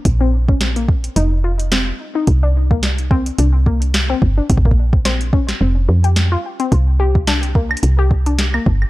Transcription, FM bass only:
X:1
M:4/4
L:1/8
Q:"Swing 16ths" 1/4=108
K:Cm
V:1 name="FM bass" clef=bass
B,,,4 F,,,3 z | C,,4 C,,3 G,,, | B,,,4 F,,, F,,2 z | C,,4 C,,3 G,,, |]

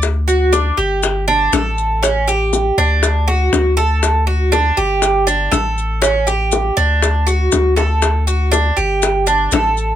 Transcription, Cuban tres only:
X:1
M:4/4
L:1/8
Q:1/4=120
K:D
V:1 name="Cuban tres"
z F D G2 D A2 | C G2 D2 F2 A- | A F D G2 D A2 | C G2 D2 F2 A- |
A F D G2 D A2 |]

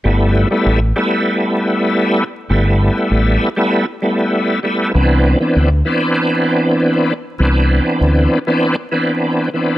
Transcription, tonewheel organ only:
X:1
M:4/4
L:1/16
Q:"Swing 16ths" 1/4=98
K:G
V:1 name="Tonewheel organ"
[G,A,B,E]3 [G,A,B,E]2 z [G,A,B,E]8 z2 | [G,A,B,E]6 z [G,A,B,E]2 z [G,A,B,E]4 [G,A,B,E]2 | [E,B,CD]3 [E,B,CD]2 z [E,B,CD]8 z2 | [E,B,CD]6 z [E,B,CD]2 z [E,B,CD]4 [E,B,CD]2 |]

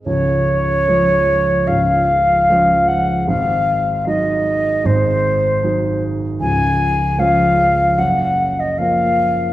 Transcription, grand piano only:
X:1
M:4/4
L:1/8
Q:1/4=76
K:Db
V:1 name="Grand piano" clef=bass
[D,,,D,,]2 [F,A,D]2 [D,,,D,,]2 [F,A,D]2 | [A,,,A,,]2 [G,A,E]2 [A,,,A,,]2 [G,A,E]2 | [D,,,D,,]2 [F,A,D]2 [G,,,G,,]2 [F,B,D]2 |]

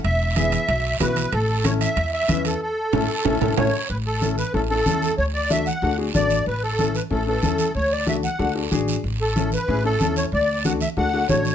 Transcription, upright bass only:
X:1
M:4/4
L:1/8
Q:1/4=187
K:A
V:1 name="Upright bass" clef=bass
E,,,4 B,,,2 B,,,2 | A,,,4 E,,2 E,,2 | z2 A,,, z A,,, A,,, A,,, z | A,,,4 A,,,2 E,,2 |
D,,4 D,,2 A,,,2 | A,,,4 A,,,2 E,,2 | D,,4 D,,2 A,,,2 | A,,,4 A,,,2 E,,2 |
D,,4 D,,2 A,,,2 |]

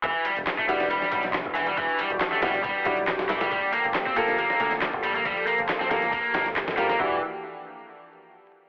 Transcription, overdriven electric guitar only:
X:1
M:4/4
L:1/16
Q:1/4=138
K:Glyd
V:1 name="Overdriven electric guitar" clef=bass
E,2 G, z2 A, G,2 G,2 G, z3 E, G, | E,2 G, z2 A, G,2 G,2 G, z3 E, G, | G,2 _B, z2 =C B,2 B,2 B, z3 G, B, | G,2 _B, z2 =C B,2 B,2 B, z3 G, B, |
E,2 z12 z2 |]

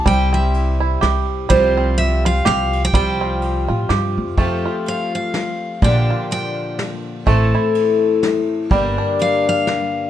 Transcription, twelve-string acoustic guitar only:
X:1
M:3/4
L:1/8
Q:"Swing" 1/4=125
K:F
V:1 name="Twelve-string acoustic guitar"
[C,G,CEG]6 | [C,F,CFG]6 | [C,F,CFG]6 | [F,A,CFG]6 |
[B,,D,F,B,DG]6 | [A,,E,A,CEA]6 | [G,,D,G,B,DB]6 |]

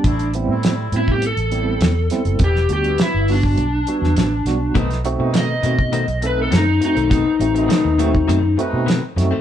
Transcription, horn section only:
X:1
M:4/4
L:1/16
Q:1/4=102
K:Bm
V:1 name="Horn section"
[G,A,=CE]2 z [G,A,CE]3 z4 [G,A,EG]3 z3 | [G,B,DE]2 z [G,B,DE]3 z4 [G,B,DE]3 z3 | [A,B,=C^D]2 z [A,B,CD]3 z4 [A,CDB]3 z3 | [A,B,=C^D]2 z [A,B,CD]3 z4 [A,CDB]3 z3 |]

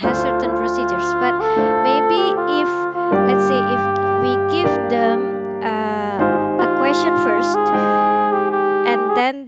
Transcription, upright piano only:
X:1
M:4/4
L:1/8
Q:1/4=78
K:Dm
V:1 name="Upright piano"
[A,DFc]4 [A,DFc]4 | [B,DGd]4 [B,DGd]4 | [_A,_EGc]4 [A,Ecg]4 |]
V:2 name="Upright piano" clef=bass
[D,,D,]8 | [G,,,G,,]8 | [_A,,,_A,,]8 |]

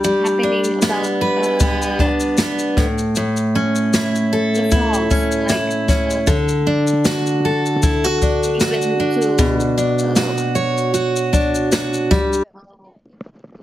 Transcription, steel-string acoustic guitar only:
X:1
M:4/4
L:1/16
Q:"Swing 16ths" 1/4=77
K:Bm
V:1 name="Steel-string acoustic guitar"
G,2 D2 B,2 B2 B,2 D2 B,2 A,,2 | A,,2 C2 E2 A2 E2 C2 E2 C2 | D,2 D2 F2 A2 E F D2 F2 D2 | B,,2 D2 F2 c2 F2 D2 F2 G,2 |]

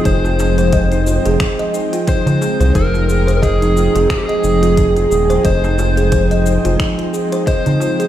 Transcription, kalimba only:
X:1
M:4/4
L:1/16
Q:"Swing 16ths" 1/4=89
K:Fm
V:1 name="Kalimba"
E F A c e E F A c e E F E F A c | E F A c e E F A c e E F E F A c | e E F A c e E F E F A c e E F A |]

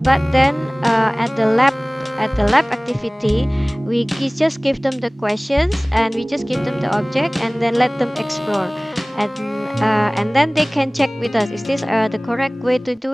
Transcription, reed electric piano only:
X:1
M:4/4
L:1/16
Q:"Swing 16ths" 1/4=74
K:Ebdor
V:1 name="Reed electric piano"
z16 | z12 z [DB] [CA] [A,F]- | [A,F] z12 z3 | z16 |]
V:2 name="Reed electric piano"
[D,E,B,FG]16 | [D,A,CEF]16 | [D,E,B,FG]16 | [B,,B,DAc]16 |]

